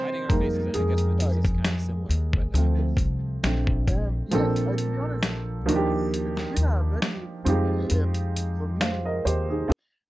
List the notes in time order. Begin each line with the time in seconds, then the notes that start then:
Already playing: F3 G3 C4 D4 D#4 C5 D5 D#5
0.29 F2 G3 G#3 A#3 D#4 A#4, kick, closed hi-hat
0.74 F2 G#3 G#4, closed hi-hat
0.98 closed hi-hat
1.20 closed hi-hat
1.45 kick, closed hi-hat
1.65 finger snap, snare, closed hi-hat
2.09 D#2, closed hi-hat
2.33 kick
2.54 D2 F3 A3 C4, closed hi-hat
2.97 C2, kick, closed hi-hat
3.43 A#1 D3 A3 C4, finger snap, snare, closed hi-hat
3.67 kick
3.88 kick, closed hi-hat
4.31 A#1 F3 A#3 C4 D4 A4, closed hi-hat
4.56 closed hi-hat
4.78 closed hi-hat
5.23 finger snap, snare, closed hi-hat
5.66 D#2 F3 A#3 D4 D#4 F#4, closed hi-hat
5.76 G4
6.14 closed hi-hat
6.37 snare
6.57 D#2, closed hi-hat
7.02 finger snap, snare, closed hi-hat
7.44 F2 G3 C4 D#4 F4 G4, closed hi-hat
7.51 G#3
7.90 F2, closed hi-hat
8.14 closed hi-hat
8.37 closed hi-hat
8.81 C5 F5, finger snap, snare, closed hi-hat
9.05 A#4 D#5
9.25 D#2 G4 C5, closed hi-hat
9.50 D#4 G#4
9.68 A3 C4